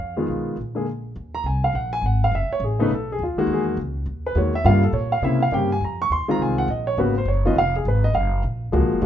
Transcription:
Already playing: upright bass F2, grand piano F5
0.17 grand piano D#3 G#3 B3 F4
0.28 upright bass B1
0.57 upright bass A#1
0.75 grand piano D3 G#3 A#3 G#4
1.16 upright bass D#2
1.35 grand piano A#5
1.44 upright bass C2, grand piano G#5
1.64 grand piano F5
1.73 upright bass A#1, grand piano F#5
1.93 grand piano G#5
2.02 upright bass G#1
2.06 grand piano F#5
2.24 grand piano F5
2.31 upright bass F#1, grand piano E5
2.49 grand piano C#5, muted upright bass stroke
2.60 upright bass A1
2.64 grand piano G#4
2.79 grand piano C#3 A3 B3 D#4 B4
2.89 upright bass B1
2.94 grand piano A4
3.12 grand piano G#4
3.19 upright bass D#2
3.23 grand piano F4
3.36 grand piano D#3 G#3 A#3 F#4, muted upright bass stroke
3.47 upright bass E2
3.53 grand piano G#4
3.77 upright bass C#2
4.06 upright bass D#2
4.26 grand piano B4
4.35 upright bass E2, grand piano D#3 G#3 A#3 F#4 C#5
4.55 grand piano E5
4.64 upright bass G2, grand piano C#3 G3 A#3 F4 F5
4.83 grand piano A4
4.93 upright bass A#2, grand piano C#5
5.12 grand piano F5
5.22 upright bass C3, grand piano C#3 A#3 C4 E4 E5
5.42 grand piano F5
5.51 upright bass G2, grand piano C#3 A#3 C4 G4 G5
5.72 grand piano G#5
5.81 upright bass F2, grand piano A#5
6.02 grand piano C#6
6.10 upright bass D#2, grand piano C6
6.28 grand piano D#3 G#3 C4 F4 A#5, muted upright bass stroke
6.39 upright bass C2, grand piano G#5
6.58 grand piano F#5
6.68 upright bass A#1, grand piano D#5
6.87 grand piano C#5
6.97 upright bass G#1, grand piano C#3 A#3 B3 F#4 B4
7.18 grand piano C5
7.25 upright bass F#1, grand piano C#5
7.45 grand piano D#3 B3 C#4 F4 D#5
7.55 upright bass F1, grand piano F5
7.76 grand piano G#4
7.85 upright bass G#1, grand piano B4
8.04 grand piano D#5
8.14 upright bass F#1, grand piano F5
8.43 upright bass A#1
8.72 upright bass C#2, grand piano F3 G#3 A#3 F#4
8.81 upright bass A#1
8.92 upright bass F#1
9.02 upright bass G#2, grand piano F3 G#3 A#3

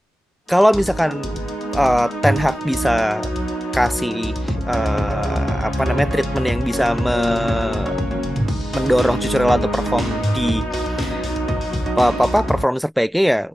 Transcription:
0.48 string section G#3 B3 D#4, closed hi-hat
0.61 closed hi-hat
0.73 analog synth bass G#1, closed hi-hat
0.86 analog synth bass G#1, closed hi-hat
0.99 closed hi-hat
1.11 closed hi-hat
1.23 analog synth bass G#1, closed hi-hat
1.36 analog synth bass G#1, closed hi-hat
1.48 closed hi-hat
1.61 closed hi-hat
1.73 analog synth bass G#1, closed hi-hat
1.86 analog synth bass G#1, closed hi-hat
1.98 closed hi-hat
2.11 closed hi-hat
2.23 analog synth bass G#2, closed hi-hat
2.36 analog synth bass G#1, closed hi-hat
2.48 string section F#3 B3, closed hi-hat
2.61 closed hi-hat
2.73 analog synth bass B1, closed hi-hat
2.86 analog synth bass B1, closed hi-hat
2.98 closed hi-hat
3.11 closed hi-hat
3.23 analog synth bass B1, closed hi-hat
3.36 analog synth bass B1, closed hi-hat
3.48 closed hi-hat
3.61 closed hi-hat
3.73 analog synth bass B1, closed hi-hat
3.86 analog synth bass B1, closed hi-hat
3.98 closed hi-hat
4.11 closed hi-hat
4.23 analog synth bass B1, closed hi-hat
4.36 analog synth bass B1, closed hi-hat
4.48 string section F3 G#3 C#4, kick, closed hi-hat
4.61 closed hi-hat
4.73 analog synth bass C#2, electric grand piano C#3 G#3 C#4 F4 C#5, closed hi-hat
4.86 analog synth bass C#2, closed hi-hat
4.98 kick, closed hi-hat
5.11 electric grand piano C#3 G#3 C#4 F4 C#5, closed hi-hat
5.23 analog synth bass C#2, closed hi-hat
5.36 analog synth bass C#2, closed hi-hat
5.48 electric grand piano C#3 G#3 C#4 F4 C#5, kick, closed hi-hat
5.61 closed hi-hat
5.73 analog synth bass C#2, closed hi-hat
5.86 analog synth bass C#2, electric grand piano C#3 G#3 C#4 F4 C#5, closed hi-hat
5.98 kick, closed hi-hat
6.11 electric grand piano C#3 G#3 C#4 F4 C#5, closed hi-hat
6.23 analog synth bass G#1, closed hi-hat
6.36 analog synth bass C#2, closed hi-hat
6.48 string section F#3 A#3, kick, closed hi-hat
6.61 closed hi-hat
6.73 analog synth bass F#1, electric grand piano A#3 C#4 F#4 C#5, closed hi-hat
6.86 analog synth bass F#1, closed hi-hat
6.98 kick, closed hi-hat
7.11 electric grand piano A#3 C#4 F#4 C#5, closed hi-hat
7.23 analog synth bass F#1, closed hi-hat
7.36 analog synth bass F#1, closed hi-hat
7.48 electric grand piano A#3 C#4 F#4 C#5, kick, closed hi-hat
7.61 closed hi-hat
7.73 analog synth bass F#1, kick, closed hi-hat
7.86 analog synth bass F#1, electric grand piano A#3 C#4 F#4 C#5, closed hi-hat
7.98 kick, closed hi-hat, high tom
8.11 electric grand piano A#3 C#4 F#4 C#5, closed hi-hat, high tom
8.23 analog synth bass F#1, closed hi-hat
8.36 analog synth bass F#1, closed hi-hat, mid tom
8.48 string section G#3 B3 D#4, kick, closed hi-hat, crash
8.61 closed hi-hat
8.73 analog synth bass G#1, electric grand piano G#2 B3 D#4 G#4 D#5, open hi-hat
8.86 analog synth bass G#1, closed hi-hat
8.98 kick, snare, closed hi-hat
9.11 electric grand piano G#2 B3 D#4 G#4 D#5, closed hi-hat
9.23 analog synth bass G#1, open hi-hat
9.36 analog synth bass G#1, closed hi-hat
9.48 electric grand piano G#2 B3 D#4 G#4 D#5, kick, closed hi-hat
9.61 closed hi-hat
9.73 analog synth bass G#1, open hi-hat
9.86 analog synth bass G#1, electric grand piano G#2 B3 D#4 G#4 D#5, closed hi-hat
9.98 kick, snare, closed hi-hat
10.11 electric grand piano G#2 B3 D#4 G#4 D#5, closed hi-hat
10.23 analog synth bass G#2, open hi-hat
10.36 analog synth bass G#1, closed hi-hat
10.48 string section F#3, kick, closed hi-hat
10.61 closed hi-hat
10.73 analog synth bass B1, electric grand piano B2 B3 D#4 F#4 D#5, open hi-hat
10.86 analog synth bass B1, closed hi-hat
10.98 kick, snare, closed hi-hat
11.11 electric grand piano B2 B3 D#4 F#4 D#5, closed hi-hat
11.23 analog synth bass B1, open hi-hat
11.36 analog synth bass B1, closed hi-hat
11.48 electric grand piano B2 B3 D#4 F#4 D#5, kick, closed hi-hat
11.61 open hi-hat
11.73 analog synth bass B1, kick, open hi-hat
11.86 analog synth bass B1, electric grand piano B2 B3 D#4 F#4 D#5, closed hi-hat
11.98 kick, snare, closed hi-hat
12.11 electric grand piano B2 B3 D#4 F#4 D#5, closed hi-hat
12.23 analog synth bass B1, open hi-hat
12.36 analog synth bass B1, closed hi-hat
12.48 string section F3 G#3 C#4, kick, closed hi-hat
12.61 closed hi-hat

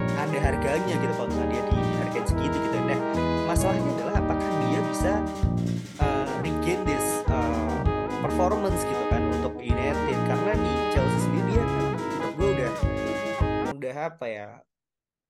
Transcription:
Already playing: tuba A#1, trombone G3, euphonium D#4, trumpet A#4, cornet C#5
0.07 snare
0.17 snare
0.25 trumpet G#4, snare
0.31 cornet B4
0.43 tuba D#2, trumpet G4, kick
0.48 cornet A#4
0.66 snare
0.76 snare
0.85 tuba A#1, snare
0.90 trumpet G4, cornet A#4
1.11 snare
1.21 trumpet G4, cornet A#4
1.27 tuba D#2, snare
1.31 trumpet D#4, cornet G#4
1.52 snare
1.71 tuba A#1, trumpet D#4, kick
1.76 cornet G4
1.82 snare
1.92 snare
2.01 snare
2.10 trumpet E4, cornet G#4, snare
2.22 trumpet G#4, cornet B4
2.29 tuba E2, trombone G#3, euphonium E4, trumpet E4, kick
2.35 cornet A#4
2.51 snare
2.62 snare
2.71 tuba B1, trumpet E4, cornet G#4, snare
2.92 snare
2.99 trumpet G4, cornet A#4
3.13 tuba E2, trumpet G#4, cornet B4, snare
3.36 snare
3.56 tuba B1, trumpet G#4, cornet C#5, kick
3.67 snare
3.78 trumpet G#4, cornet B4, snare
3.88 snare
3.97 trumpet E4, cornet G#4, snare
4.14 tuba D#2, trombone G3, euphonium D#4, trumpet D#4, kick
4.18 cornet G4
4.40 snare
4.50 snare
4.57 tuba A#1, snare
4.71 snare
4.82 snare
5.00 tuba D#2, kick, snare
5.25 snare
5.34 snare
5.43 tuba A#1, kick
5.56 snare
5.65 snare
5.75 snare
5.84 snare
5.94 snare
6.00 tuba G#1, trumpet D#4, cornet G#4, kick
6.24 trombone B3, euphonium D#4, trumpet G4, cornet A#4, snare
6.41 tuba D#2, trumpet D#4, cornet G#4, snare
6.66 trombone B3, euphonium D#4, snare
6.85 tuba G#1, trumpet D#4, cornet G#4, kick, snare
7.09 trombone B3, euphonium D#4, snare
7.23 trumpet G#4, cornet A#4 B4
7.27 tuba D#2, trumpet D#4, kick
7.40 snare
7.47 trombone B3, euphonium D#4, trumpet G#4, cornet B4
7.52 snare
7.66 trombone B3, euphonium D#4, trumpet G4, cornet A#4, snare
7.85 tuba G#1, trumpet D#4, cornet G#4, kick
8.07 trombone B3, euphonium D#4, trumpet G#4, cornet B4, snare
8.25 tuba D#2, trumpet D#4, cornet G#4
8.29 snare
8.48 trombone B3, trumpet D#4, cornet G4, snare
8.52 euphonium D#4
8.68 tuba G#1, trumpet D#4, cornet G#4, kick, snare
8.92 trombone B3, euphonium D#4, snare
9.11 tuba D#2, kick
9.31 trombone B3, euphonium D#4, snare
9.52 trombone B3, euphonium D#4
9.68 tuba D#2, trumpet D#4, cornet G#4, kick
9.91 trombone G3, euphonium D#4, trumpet G4, cornet A#4, snare
10.09 tuba A#1, trumpet D#4, cornet G#4, snare
10.33 euphonium D#4, snare
10.38 trombone G3
10.47 trumpet D#4 G4, cornet A#4
10.53 tuba D#2, cornet G#4, kick, snare
10.75 snare
10.79 trombone G3, euphonium D#4
10.94 tuba A#1, trumpet G4, cornet A#4, kick
11.07 snare
11.15 trombone G3, euphonium D#4, trumpet G#4, snare
11.20 cornet B4
11.35 trombone G3, euphonium D#4, trumpet G4, snare
11.40 cornet A#4
11.51 tuba C#2, trumpet E4, kick
11.57 cornet G#4
11.67 snare
11.77 trombone G#3, euphonium E4, snare
11.88 trumpet G#4
11.94 tuba G#1, trumpet E4, cornet B4, snare
12.00 cornet A#4
12.09 snare
12.20 trombone G#3, euphonium E4, trumpet G#4, cornet B4, snare
12.38 tuba C#2, trumpet G#4, cornet C#5, kick, snare
12.62 trombone G#3, euphonium E4, trumpet B4, cornet D#5, snare
12.74 snare
12.80 tuba G#1, trumpet G#4, cornet C#5, kick
12.96 snare
13.04 trombone G#3, euphonium E4, snare
13.14 snare
13.21 trombone G#3, euphonium E4, snare
13.32 snare
13.40 tuba G#1, trumpet D#4, cornet G#4, kick
13.63 trombone G#3, euphonium B3, trumpet G4, cornet A#4, snare

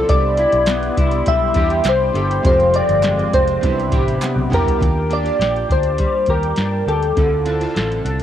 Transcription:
Already playing: clean electric guitar F3 C4 D4 A4, synth keys C4 E4 F4 A4
0.08 fingered electric bass C2, synth keys B3 D4 E4 G4 D5, analog synth pad G4 E5 B5 C6, kick, closed hi-hat
0.37 clean electric guitar E4, closed hi-hat
0.53 fingered electric bass B1, closed hi-hat
0.66 clean electric guitar B3, snare, clap, closed hi-hat
0.83 closed hi-hat
0.97 fingered electric bass C2, clean electric guitar E4, kick, closed hi-hat
1.12 closed hi-hat
1.26 fingered electric bass B1, clean electric guitar G3, synth keys E5, kick, closed hi-hat
1.54 fingered electric bass E2, synth keys B3 D4 E4 G4, clean electric guitar G4, kick, closed hi-hat
1.70 closed hi-hat
1.84 fingered electric bass C2, snare, clap, closed hi-hat
1.89 synth keys C5
2.13 fingered electric bass G1, synth keys B3 D4 E4 A4, clean electric guitar G4, closed hi-hat
2.31 closed hi-hat
2.43 fingered electric bass F1, clean electric guitar F2, synth keys G#3 C4 F4 G4 C5, analog synth pad G#3 F5 G5, kick, closed hi-hat
2.60 closed hi-hat
2.74 clean electric guitar C4, synth keys D5, closed hi-hat
2.89 fingered electric bass G1, closed hi-hat
3.03 clean electric guitar G#3, snare, clap, closed hi-hat
3.19 closed hi-hat
3.33 fingered electric bass F1, clean electric guitar C4, synth keys C5, kick, closed hi-hat
3.48 closed hi-hat
3.61 fingered electric bass C2, clean electric guitar C3, synth keys B3 D4 E4 G4, analog synth pad G4 E5 B5, kick, closed hi-hat
3.80 closed hi-hat
3.91 fingered electric bass A1, synth keys B3 D4 E4 G4, clean electric guitar G4, kick, closed hi-hat
4.08 closed hi-hat
4.22 clean electric guitar B3, snare, clap, closed hi-hat
4.36 fingered electric bass B1, high tom
4.50 fingered electric bass B1, synth keys B3 D4 E4 G4, clean electric guitar G4, closed hi-hat, mid tom
4.54 synth keys A#4
4.65 fingered electric bass C2, closed hi-hat, floor tom
4.78 fingered electric bass D#2, synth keys A#3 D4 F4 G4, kick
4.82 closed hi-hat
5.09 synth keys A#3 D4 F4 G4 D5, clean electric guitar D4, closed hi-hat
5.23 synth keys A#3 D4 F4 G4, closed hi-hat
5.39 fingered electric bass A#1, clean electric guitar G4, snare, closed hi-hat
5.56 closed hi-hat
5.69 fingered electric bass D2, clean electric guitar D4, synth keys C5, kick, closed hi-hat
5.83 closed hi-hat
5.98 clean electric guitar G3, kick, closed hi-hat
6.26 fingered electric bass D#2, clean electric guitar G4, synth keys A#4, kick, closed hi-hat
6.43 closed hi-hat
6.56 fingered electric bass G2, clean electric guitar D4, snare, closed hi-hat
6.87 fingered electric bass D2, clean electric guitar G4, synth keys A4, closed hi-hat
7.03 closed hi-hat
7.16 fingered electric bass D2, clean electric guitar D3, synth keys C4 E4 F4 A4, kick, closed hi-hat
7.45 synth keys C4 E4 F4 A4, clean electric guitar D4, closed hi-hat
7.60 synth keys C4 E4 F4 A4, closed hi-hat
7.75 fingered electric bass A1, clean electric guitar A4, snare, closed hi-hat
7.92 closed hi-hat
8.04 fingered electric bass C2, clean electric guitar D4, closed hi-hat

